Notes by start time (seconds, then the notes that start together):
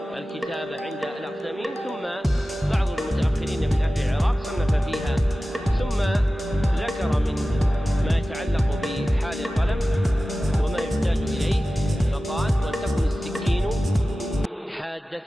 Already playing: F3 G3 A#3 D4 A#4
0.29 G4
0.42 G4, cross-stick
0.54 D5
0.78 G5
0.91 D5
1.03 A#4, cross-stick
1.27 G4
1.40 G4
1.65 cross-stick
1.76 G5
1.89 D5
2.24 G1 F3 G3 A#3 D4 G4, kick, closed hi-hat, crash
2.38 G4
2.49 D5, open hi-hat
2.62 G1
2.73 G5, kick, closed hi-hat
2.87 D5, closed hi-hat
2.98 A#4, cross-stick, open hi-hat
3.11 D2, closed hi-hat
3.22 G4, kick, closed hi-hat, mid tom
3.35 G4, closed hi-hat
3.47 open hi-hat
3.60 G1
3.71 G5, kick, closed hi-hat
3.84 D5
3.96 G1, mid tom, open hi-hat
4.09 closed hi-hat, mid tom
4.20 G1 G4, kick, closed hi-hat
4.33 G4
4.45 D5, open hi-hat
4.57 G1
4.69 G5, kick, closed hi-hat, mid tom
4.82 D5, closed hi-hat
4.93 A#4, cross-stick, open hi-hat
5.06 D2, closed hi-hat
5.17 D1 G4, kick, closed hi-hat
5.31 G4, closed hi-hat
5.42 open hi-hat
5.55 cross-stick
5.66 D1 G5, kick, closed hi-hat, mid tom
5.79 D5
5.91 G1, open hi-hat
6.04 G2, closed hi-hat, mid tom
6.15 G1 G4, kick, closed hi-hat
6.28 G4
6.39 D5, open hi-hat
6.52 G1
6.64 G5, kick, closed hi-hat
6.77 D5, closed hi-hat
6.88 A#4, cross-stick, open hi-hat
7.01 D2, closed hi-hat
7.12 G4, kick, closed hi-hat, mid tom
7.26 G4, closed hi-hat
7.37 open hi-hat
7.50 G1
7.61 G5, kick, closed hi-hat
7.74 D5
7.86 G1, mid tom, open hi-hat
7.99 closed hi-hat, mid tom
8.10 G1 G4, kick, closed hi-hat
8.23 G4, closed hi-hat
8.35 D5, open hi-hat
8.48 G1
8.59 G5, kick, closed hi-hat, mid tom
8.72 D5, closed hi-hat
8.83 A#4, cross-stick, open hi-hat
8.96 D2, closed hi-hat
9.07 D1 G4, kick, closed hi-hat
9.21 G4, closed hi-hat
9.32 open hi-hat
9.45 cross-stick
9.56 D1 D4, kick, closed hi-hat, mid tom
9.69 A#4
9.81 G1, open hi-hat
9.93 G2, closed hi-hat, mid tom
10.05 G1 F4 G4, kick, closed hi-hat, shaker
10.18 G4, shaker
10.29 D5, open hi-hat
10.42 G1, shaker
10.54 G5, kick, closed hi-hat, shaker
10.67 D5, closed hi-hat, shaker
10.78 A#4, cross-stick, open hi-hat
10.91 D2, closed hi-hat, shaker
11.03 G4, kick, closed hi-hat, mid tom, shaker
11.15 G4, closed hi-hat, shaker
11.27 open hi-hat
11.40 G1, shaker
11.51 G5, kick, closed hi-hat, shaker
11.65 D5, shaker
11.76 G1, mid tom, open hi-hat
11.89 closed hi-hat, mid tom, shaker
12.00 G1 G4, kick, closed hi-hat, shaker
12.13 G4, shaker
12.25 D5, open hi-hat
12.38 G1, shaker
12.49 G5, kick, closed hi-hat, mid tom, shaker
12.62 D5, closed hi-hat, shaker
12.73 A#4, cross-stick, open hi-hat
12.86 D2, closed hi-hat, shaker
12.98 D1 G4, kick, closed hi-hat, shaker
13.11 G4, closed hi-hat, shaker
13.22 open hi-hat
13.35 cross-stick, shaker
13.46 D1 G5, kick, closed hi-hat, mid tom, shaker
13.59 D5, shaker
13.71 G1, open hi-hat
13.84 G2, closed hi-hat, mid tom, shaker
13.95 G1 G4, kick, closed hi-hat, shaker
14.08 G4, shaker
14.20 D5, open hi-hat
14.32 G1, shaker